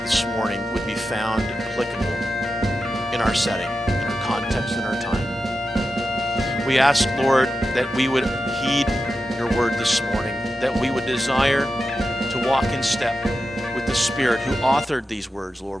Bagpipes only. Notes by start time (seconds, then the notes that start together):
Already playing: A#2 A#3
0.04 C5
0.15 A#4
1.38 G#4
1.52 C5
1.60 A#4
1.94 D5
2.02 C5
2.44 A#4
2.63 C5
2.82 D5 F5
3.27 F5
3.47 D#5
3.63 D5 F5
3.88 C5
4.08 D5
4.43 G#5
4.50 G5
5.02 G5 A5
5.13 F5
5.68 G5
5.75 F5
6.39 G#4
6.59 A#4
6.76 C5
6.80 A#4
7.00 C5
7.18 C5 D5
7.43 A#4
7.62 C5
7.80 D5 F5
8.20 G5
8.25 F5
8.66 D5
8.87 G#4
9.05 A#4 C5
9.46 D5
9.51 C5
9.79 D5 F5
9.92 C5
10.13 A#4
11.13 D5
11.17 C5
11.38 D5
11.81 D#5
11.89 G5 A5
12.01 F5
12.44 D5
12.54 C5 F5
12.65 A#4
13.01 A#4 C5
13.23 C5 D5
13.64 D5
13.68 C5
13.89 D5
14.21 F5 G5
14.30 D#5
14.47 G5
14.51 F5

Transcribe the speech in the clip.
this morning would be found applicable in our setting, in our context, in our time. We ask, Lord, that we would heed your word this morning, that we would desire to walk in step with the Spirit who authored these words, Lord.